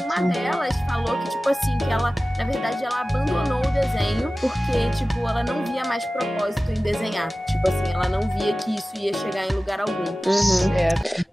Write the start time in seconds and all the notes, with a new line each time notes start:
Already playing: F5
0.16 A#4 C#5, closed hi-hat
0.33 F3 G#3 C#4 F4 G#4 A#4 C#5 F#5, closed hi-hat
0.53 closed hi-hat
0.70 F1 G#5, kick, cross-stick, closed hi-hat
0.89 closed hi-hat
1.06 F3 G#3 C#4 F4 G#4 A#4 C#5 A#5, closed hi-hat
1.26 G#4 A#4 C#5, closed hi-hat
1.43 G#5, closed hi-hat
1.62 G#1, closed hi-hat
1.80 F#1 D#3 G#3 C#4 F#4 G#4 C#5, closed hi-hat
1.99 closed hi-hat
2.17 F#1 F#5, kick, cross-stick, closed hi-hat
2.35 closed hi-hat
2.53 D#3 G#3 C#4 F#4 G#4 C#5, closed hi-hat
2.72 G#4 C#5, closed hi-hat
2.88 G#5, closed hi-hat
3.09 G#1 G#4 C#5, closed hi-hat
3.26 A#1 D#3 G#3 C#4 F#4 G#4 C#5, closed hi-hat
3.46 closed hi-hat
3.61 G#1 F#5, kick, snare, closed hi-hat
3.82 snare, closed hi-hat
3.99 G#1 D#3 G#3 C#4 F#4 G#4 C#5, mid tom, open hi-hat
4.18 F#4 G#4 C#5, closed hi-hat, floor tom
4.35 G#5, crash
4.55 A#1, closed hi-hat
4.72 G#1 F3 G#3 C#4 F4 G#4 A#4 C#5, closed hi-hat
4.93 closed hi-hat
5.08 A#1 G#5, kick, cross-stick, closed hi-hat
5.29 closed hi-hat
5.46 F3 G#3 C#4 F4 G#4 A#4 C#5, closed hi-hat
5.65 A#4 C#5, closed hi-hat
5.81 F5, closed hi-hat
6.02 A#4 C#5, closed hi-hat
6.20 F3 G#3 C#4 F4 G#4 A#4 C#5, closed hi-hat
6.39 D#5, closed hi-hat
6.57 F1, kick, cross-stick, closed hi-hat
6.76 closed hi-hat
6.93 F3 G#3 C#4 F4 G#4 A#4 C#5, closed hi-hat
7.12 G#4 A#4 C#5 F5, closed hi-hat
7.29 F#5, closed hi-hat
7.48 G#1, closed hi-hat
7.66 F#1 D#3 G#3 C#4 F#4 G#4 C#5, closed hi-hat
7.85 closed hi-hat
8.03 F#1, kick, cross-stick, closed hi-hat
8.22 closed hi-hat
8.39 D#3 G#3 C#4 F#4 G#4 C#5, closed hi-hat
8.58 G#4 C#5, closed hi-hat
8.77 closed hi-hat
8.95 G#4 C#5, closed hi-hat
9.13 D#3 G#3 C#4 F#4 G#4 C#5, closed hi-hat
9.32 closed hi-hat
9.50 kick, cross-stick, closed hi-hat
9.69 closed hi-hat
9.86 D#3 G#3 C#4 F#4 G#4 C#5, closed hi-hat
10.05 F#4 G#4 C#5, closed hi-hat
10.24 A#5, closed hi-hat
10.42 A#1, closed hi-hat
10.59 G#1 F3 G#3 C#4 F4 G#4 A#4 C#5 G#5, closed hi-hat
10.79 closed hi-hat
10.96 A#1, kick, cross-stick, closed hi-hat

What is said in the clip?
que uma delas falou que, tipo assim, que ela, na verdade, ela abandonou o desenho porque, tipo, ela não via mais propósito em desenhar. Tipo assim, ela não via que isso ia chegar em lugar algum. Uhum. certo.